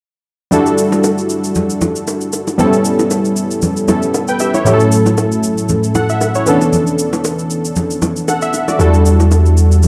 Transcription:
0.51 synth keys G3 D4 E4 F#4 A4, low conga, shaker
0.66 shaker
0.78 shaker
0.92 low bongo, shaker
1.04 high bongo, shaker
1.18 shaker
1.30 shaker
1.44 shaker
1.55 low conga, shaker
1.70 shaker
1.81 low bongo, low conga, shaker
1.96 shaker
2.07 high bongo, shaker
2.21 shaker
2.33 high bongo, shaker
2.47 high bongo, low bongo, shaker
2.58 synth keys G3 B3 C4 E4 A4, low conga, shaker
2.65 synth keys C#4
2.73 shaker
2.85 shaker
2.99 low bongo, shaker
3.11 high bongo, shaker
3.25 shaker
3.36 shaker
3.51 shaker
3.62 low conga, shaker
3.77 shaker
3.88 synth keys G3 B3 C#4 E4 A4, low bongo, low conga, shaker
4.03 shaker
4.14 high bongo, shaker
4.28 synth keys B4 G5, shaker
4.40 synth keys G4 E5, high bongo, shaker
4.54 synth keys E4 C#5, high bongo, low bongo, shaker
4.65 synth keys A2 F#3 A3 C#4 E4 G4, low conga, shaker
4.73 synth keys A4
4.80 shaker
4.92 shaker
5.06 low bongo, shaker
5.18 high bongo, shaker
5.32 shaker
5.43 shaker
5.58 shaker
5.69 low conga, shaker
5.84 shaker
5.95 synth keys A4 F#5, low bongo, low conga, shaker
6.09 synth keys E5, shaker
6.21 high bongo, shaker
6.35 synth keys E4 C#5, shaker
6.46 synth keys E3 B3 C#4 D4 A4, high bongo, shaker
6.61 high bongo, low bongo, shaker
6.73 low conga, shaker
6.87 shaker
6.99 shaker
7.13 low bongo, shaker
7.24 high bongo, shaker
7.39 shaker
7.50 shaker
7.65 shaker
7.76 low conga, shaker
7.91 shaker
8.02 low bongo, low conga, shaker
8.16 shaker
8.28 synth keys A4 F#5, high bongo, shaker
8.42 synth keys E5, shaker
8.53 high bongo, shaker
8.68 synth keys F#4 D5, high bongo, low bongo, shaker
8.79 sub bass E2, synth keys G3 D4 E4 F#4 A4, low conga, shaker
8.94 shaker
9.06 shaker
9.20 low bongo, shaker
9.31 high bongo, shaker
9.46 shaker
9.57 shaker
9.72 shaker
9.83 low conga, shaker

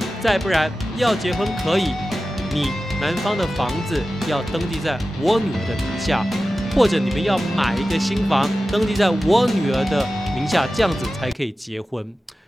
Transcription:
Already playing: lead electric guitar A4
0.01 picked electric bass D1, distorted electric guitar D2 A2, snare, ride bell
0.27 picked electric bass D1, distorted electric guitar D2 A2, kick
0.41 distorted electric guitar D2 A2, kick
0.54 picked electric bass D1, distorted electric guitar D2 A2, kick, ride bell
0.79 picked electric bass D1, distorted electric guitar D2 A2, kick
0.93 distorted electric guitar D2 A2
1.05 picked electric bass D1, distorted electric guitar D2 A2, snare, ride bell
1.20 distorted electric guitar D2 A2
1.31 picked electric bass C2, distorted electric guitar D2 A2, lead electric guitar F#5, kick
1.46 distorted electric guitar D2 A2, kick
1.59 picked electric bass G1, distorted electric guitar G2 D3 G3, kick, ride bell
1.86 picked electric bass G1, distorted electric guitar G2 D3, kick
1.99 distorted electric guitar G2 D3
2.10 picked electric bass F#1, distorted electric guitar G2 D3, lead electric guitar D5, snare, ride bell
2.37 picked electric bass F#2, distorted electric guitar G2 D3, kick
2.51 distorted electric guitar G2 D3, kick
2.63 picked electric bass G1, distorted electric guitar G2 D3, lead electric guitar C5, kick, ride bell
2.90 picked electric bass G1, distorted electric guitar G2 D3, kick
3.04 distorted electric guitar G2 D3
3.16 picked electric bass D1, distorted electric guitar G2 D3, snare, ride bell
3.30 distorted electric guitar G2 D3
3.40 picked electric bass F#1, distorted electric guitar D3, lead electric guitar B4, kick
3.44 distorted electric guitar G2
3.56 distorted electric guitar G2 D3, kick
3.65 picked electric bass G1, lead electric guitar A4, kick, ride bell
3.71 distorted electric guitar G2 D3
3.95 picked electric bass G1, distorted electric guitar G2 D3, kick
4.10 distorted electric guitar G2 D3
4.21 picked electric bass G1, distorted electric guitar G2 D3, snare, ride bell
4.47 picked electric bass G1, distorted electric guitar G2 D3, kick
4.61 distorted electric guitar G2 D3, kick
4.73 picked electric bass G1, distorted electric guitar G2 D3, kick, ride bell
5.00 picked electric bass G1, distorted electric guitar G2 D3, kick
5.14 distorted electric guitar G2 D3
5.26 picked electric bass G1, distorted electric guitar G2 D3, snare
5.39 distorted electric guitar G2 D3, high tom
5.52 picked electric bass F#2, distorted electric guitar G2 D3, lead electric guitar E5, mid tom
5.66 distorted electric guitar G2 D3, floor tom
5.78 picked electric bass C2, distorted electric guitar C3 G3 C4, kick, ride bell
6.05 picked electric bass C2, distorted electric guitar C3 G3, kick
6.17 distorted electric guitar C3 G3
6.31 picked electric bass A#1, distorted electric guitar C3 G3, lead electric guitar D5, snare, ride bell
6.57 picked electric bass A#2, distorted electric guitar C3 G3, kick
6.70 distorted electric guitar C3 G3, kick
6.84 picked electric bass C2, distorted electric guitar C3 G3, lead electric guitar C5, kick, ride bell
7.10 picked electric bass C2, distorted electric guitar C3 G3, kick
7.24 distorted electric guitar C3 G3
7.37 picked electric bass G1, distorted electric guitar C3 G3, snare, ride bell
7.49 distorted electric guitar C3 G3
7.62 picked electric bass A#1, distorted electric guitar C3 G3, lead electric guitar A#4, kick
7.76 distorted electric guitar C3 G3, kick
7.90 picked electric bass C2, distorted electric guitar C3 G3, lead electric guitar A4, kick, ride bell
8.16 picked electric bass C2, distorted electric guitar C3 G3, kick
8.30 distorted electric guitar C3 G3
8.41 picked electric bass C2, distorted electric guitar C3 G3, snare, ride bell
8.69 picked electric bass C2, distorted electric guitar C3 G3, kick
8.82 distorted electric guitar C3 G3, kick
8.94 picked electric bass C2, distorted electric guitar C3 G3, kick, ride bell
9.20 picked electric bass C2, distorted electric guitar C3 G3, kick
9.34 distorted electric guitar C3 G3
9.47 picked electric bass C2, distorted electric guitar C3 G3, snare, ride bell
9.61 distorted electric guitar C3 G3
9.74 picked electric bass A#2, distorted electric guitar C3 G3, lead electric guitar F#5, kick
9.87 distorted electric guitar C3 G3, kick
10.00 picked electric bass G1, distorted electric guitar G2 D3 G3, kick, ride bell
10.26 picked electric bass G1, distorted electric guitar G2 D3, kick
10.40 distorted electric guitar G2 D3
10.52 picked electric bass F#1, distorted electric guitar G2 D3, lead electric guitar D5, snare, ride bell
10.78 picked electric bass F#2, distorted electric guitar G2 D3, kick
10.92 distorted electric guitar G2 D3, kick
11.04 picked electric bass G1, distorted electric guitar G2 D3, lead electric guitar D5, kick, ride bell

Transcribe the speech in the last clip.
再不然要结婚可以，你男方的房子要登记在我女儿的名下，或者你们要买一个新房登记在我女儿的名下，这样子才可以结婚。